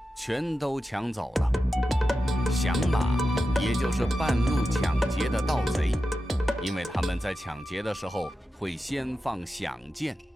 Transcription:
1.35 B1 D3 F#3 B3 F#4 D6, kick, cross-stick, closed hi-hat
1.54 kick, cross-stick, closed hi-hat
1.73 F#5, closed hi-hat
1.83 cross-stick
1.91 A5, kick, closed hi-hat, tambourine
2.01 cross-stick
2.09 snare, closed hi-hat
2.28 cross-stick, closed hi-hat, tambourine
2.46 cross-stick, closed hi-hat
2.56 tambourine
2.74 B1, cross-stick, tambourine
2.82 B1, kick, closed hi-hat
2.93 cross-stick
3.01 kick, closed hi-hat
3.19 B5, cross-stick, closed hi-hat
3.29 B5
3.37 kick, cross-stick, closed hi-hat, tambourine
3.56 C#4, snare, closed hi-hat
3.66 cross-stick
3.74 closed hi-hat, tambourine
3.84 cross-stick
3.92 closed hi-hat
4.02 kick
4.11 cross-stick, closed hi-hat, tambourine
4.29 B1 B3, kick, cross-stick, closed hi-hat
4.47 B2, kick, closed hi-hat
4.57 cross-stick
4.66 closed hi-hat
4.76 cross-stick
4.84 kick, closed hi-hat, tambourine
5.02 cross-stick, snare, closed hi-hat
5.20 B3, cross-stick, closed hi-hat, tambourine
5.39 closed hi-hat
5.49 cross-stick, tambourine
5.57 F#4
5.67 B1, cross-stick, tambourine
5.75 kick, closed hi-hat
5.93 kick, closed hi-hat
6.03 cross-stick
6.12 cross-stick, closed hi-hat
6.30 kick, closed hi-hat, tambourine
6.40 cross-stick
6.48 snare, closed hi-hat
6.58 cross-stick
6.67 closed hi-hat, tambourine
6.85 cross-stick, closed hi-hat
6.95 kick
7.03 cross-stick, closed hi-hat, tambourine

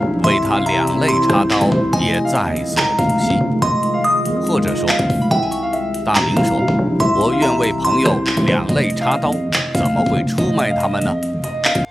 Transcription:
Already playing: C3 G3 E4 A#5
0.03 A#1
0.24 C2 E5 C6, kick, closed hi-hat
0.45 closed hi-hat
0.56 F5
0.66 E5 A#5, closed hi-hat
0.87 closed hi-hat
1.08 C6, closed hi-hat
1.30 C2 C5, kick, cross-stick, closed hi-hat
1.51 clap
1.61 C2, kick, closed hi-hat
1.72 C2 C5, kick
1.93 F1 D#3 G#3 F4 D#5 G#5, kick, closed hi-hat
2.14 closed hi-hat
2.25 F5
2.35 D#5, closed hi-hat
2.46 F2
2.56 closed hi-hat
2.72 F1
2.78 A#5, clap, closed hi-hat
2.98 F1 F5, kick, closed hi-hat
3.10 closed hi-hat
3.20 F2 F5
3.30 F1, kick
3.41 F1
3.62 F1 D#5 C6, kick, closed hi-hat
3.83 closed hi-hat
3.94 F5
4.04 D#5 D#6, closed hi-hat
4.25 F2, closed hi-hat
4.47 closed hi-hat
4.57 F1
4.68 D#5, closed hi-hat
4.89 F5, clap
4.99 F1, kick, closed hi-hat
5.10 F1, kick, open hi-hat
5.31 C2 C3 G3 E4 E5 G5, kick, closed hi-hat
5.52 closed hi-hat
5.63 F5
5.73 E5, closed hi-hat
5.94 closed hi-hat
6.15 C3 A#5, clap, closed hi-hat
6.26 C2
6.37 C2 F5, kick, closed hi-hat
6.47 closed hi-hat
6.57 C3 F5
6.68 C2, kick
6.79 A#1
7.00 C2 E5 C6, kick, closed hi-hat
7.21 closed hi-hat
7.32 F5
7.42 E5 A#5, closed hi-hat
7.63 closed hi-hat
7.84 C6, closed hi-hat
8.06 C2 C5, kick, cross-stick, closed hi-hat
8.27 clap
8.37 C2, kick, closed hi-hat
8.48 C2 C5, kick
8.69 F1 D#5, kick, closed hi-hat
8.90 closed hi-hat
9.01 F5
9.11 D#5, closed hi-hat
9.22 F2
9.32 closed hi-hat
9.48 F1
9.54 clap, closed hi-hat
9.75 F1 F5, kick, closed hi-hat
9.86 closed hi-hat
9.96 F2 F5
10.06 F1, kick
10.17 F1
10.38 F1 D#5, kick, closed hi-hat
10.59 closed hi-hat
10.70 F5
10.80 D#5, closed hi-hat
11.01 F2, closed hi-hat
11.23 closed hi-hat
11.33 F1
11.44 D#5, closed hi-hat
11.65 F5, clap
11.75 F1, kick, closed hi-hat

